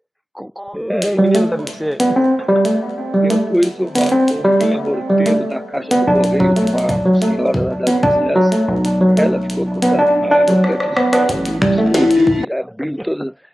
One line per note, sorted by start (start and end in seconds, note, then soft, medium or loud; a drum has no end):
1.02 closed hi-hat soft
1.18 1.28 G3 medium
1.35 1.40 A3 medium
1.35 closed hi-hat medium
1.67 closed hi-hat soft
2.00 2.09 B3 medium
2.00 closed hi-hat medium
2.16 2.30 C4 medium
2.49 2.58 G3 medium
2.65 2.75 A3 medium
2.65 closed hi-hat medium
3.14 3.23 G3 medium
3.30 3.36 A3 medium
3.30 closed hi-hat medium
3.63 closed hi-hat soft
3.95 4.05 B3 medium
3.95 closed hi-hat medium
3.98 closed hi-hat soft
4.01 closed hi-hat soft
4.04 closed hi-hat soft
4.06 closed hi-hat soft
4.09 4.26 C4 medium
4.09 closed hi-hat soft
4.28 closed hi-hat soft
4.44 4.54 G3 loud
4.61 4.70 A3 medium
4.61 closed hi-hat medium
5.10 5.19 G3 medium
5.26 5.32 A3 medium
5.26 closed hi-hat medium
5.91 6.01 B3 medium
5.91 closed hi-hat medium
6.07 8.65 B1 medium
6.07 6.22 D4 medium
6.24 closed hi-hat soft
6.40 6.50 F#3 medium
6.40 kick loud
6.56 6.66 A3 medium
6.56 closed hi-hat medium
6.67 closed hi-hat soft
6.78 closed hi-hat soft
6.89 kick loud
6.89 closed hi-hat soft
7.05 7.15 F#3 medium
7.22 7.27 A3 medium
7.22 closed hi-hat medium
7.54 kick loud
7.87 7.96 B3 medium
7.87 closed hi-hat medium
8.03 8.17 D4 medium
8.03 kick loud
8.36 8.45 F#3 medium
8.52 8.62 A3 medium
8.52 closed hi-hat medium
8.68 11.26 B1 medium
8.85 closed hi-hat soft
9.01 9.10 F#3 medium
9.17 9.23 A3 medium
9.17 closed hi-hat medium
9.50 closed hi-hat soft
9.82 9.92 B3 medium
9.82 closed hi-hat medium
9.99 10.13 D4 medium
10.31 10.41 D4 loud
10.48 10.62 F#3 medium
10.48 closed hi-hat medium
10.64 cross-stick medium
10.80 cross-stick medium
10.97 11.11 B3 medium
10.97 cross-stick medium
11.13 11.22 B3 medium
11.13 cross-stick medium
11.13 closed hi-hat medium
11.29 12.45 A1 medium
11.29 12.45 A3 medium
11.29 closed hi-hat medium
11.46 12.45 E4 medium
11.46 12.45 A4 medium
11.46 closed hi-hat medium
11.62 11.71 G3 medium
11.62 finger snap medium
11.62 kick loud
11.78 11.84 A3 medium
11.94 snare loud
11.94 closed hi-hat medium
12.11 closed hi-hat medium
12.27 kick loud